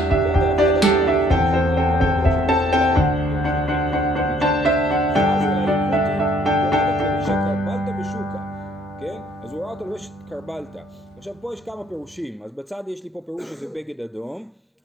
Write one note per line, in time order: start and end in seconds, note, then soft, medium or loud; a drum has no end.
0.00 1.26 E2 medium
0.00 1.26 E3 medium
0.00 0.10 D4 medium
0.00 0.10 G4 medium
0.00 0.11 E5 loud
0.10 0.32 D4 medium
0.10 0.33 G4 medium
0.10 0.33 E5 medium
0.10 kick medium
0.34 0.56 D4 medium
0.34 0.57 G4 medium
0.34 0.57 G5 medium
0.34 kick medium
0.58 0.80 D4 medium
0.58 0.81 G4 medium
0.58 0.81 D5 loud
0.82 1.04 D4 medium
0.82 1.05 G4 medium
0.82 1.05 A4 loud
0.82 snare medium
1.07 1.29 D4 medium
1.07 1.29 G4 medium
1.07 1.29 E5 medium
1.30 2.93 E2 medium
1.30 2.93 E3 medium
1.30 1.51 C4 medium
1.30 1.52 A4 medium
1.30 1.53 G5 loud
1.30 kick medium
1.53 1.75 C4 medium
1.53 1.76 A4 medium
1.53 1.76 C5 medium
1.77 1.99 C4 medium
1.77 1.99 A4 medium
1.77 1.99 G5 medium
2.00 2.23 C4 medium
2.00 2.23 A4 medium
2.00 2.23 G5 medium
2.00 kick medium
2.25 2.47 C4 medium
2.25 2.47 A4 medium
2.25 2.47 E5 medium
2.25 kick medium
2.48 2.71 C4 medium
2.48 2.71 A4 medium
2.48 2.71 A5 loud
2.73 2.95 C4 medium
2.73 2.95 A4 medium
2.73 2.95 G5 loud
2.95 4.86 D2 medium
2.95 4.85 D3 medium
2.95 3.40 D4 medium
2.95 3.40 C5 medium
2.95 3.41 F#5 medium
2.95 kick medium
3.44 3.66 D4 medium
3.44 3.67 C5 medium
3.44 3.67 F#5 medium
3.68 3.90 D4 medium
3.68 3.91 C5 medium
3.68 3.91 F#5 medium
3.93 4.14 D4 medium
3.93 4.14 C5 medium
3.93 4.15 F#5 medium
4.15 4.38 D4 medium
4.15 4.39 C5 medium
4.15 4.39 F#5 medium
4.41 4.63 D4 medium
4.41 4.64 C5 medium
4.41 4.64 A5 medium
4.65 4.88 D4 medium
4.65 4.88 C5 medium
4.65 4.88 E5 loud
4.90 5.13 D4 medium
4.90 5.13 C5 medium
4.90 5.14 F#5 medium
5.15 7.22 G1 medium
5.15 7.22 G2 medium
5.15 5.38 D4 medium
5.15 5.39 A4 medium
5.15 5.39 G5 loud
5.40 5.64 D4 medium
5.40 5.64 A4 medium
5.40 5.64 F#5 medium
5.67 5.90 D4 medium
5.67 5.90 A4 medium
5.67 5.90 D5 medium
5.92 6.16 D4 medium
5.92 6.16 A4 medium
5.92 6.16 E5 medium
6.19 6.43 D4 medium
6.19 6.43 A4 medium
6.19 6.43 E5 medium
6.45 6.70 D4 medium
6.45 6.70 A4 medium
6.45 6.70 G5 medium
6.72 6.97 D4 medium
6.72 6.97 A4 medium
6.72 6.97 G5 medium
7.00 7.24 D4 medium
7.00 7.25 A4 medium
7.00 7.25 G5 medium
7.25 11.04 G2 medium
7.25 11.01 D4 medium
7.25 11.04 B4 medium
7.25 11.05 G5 medium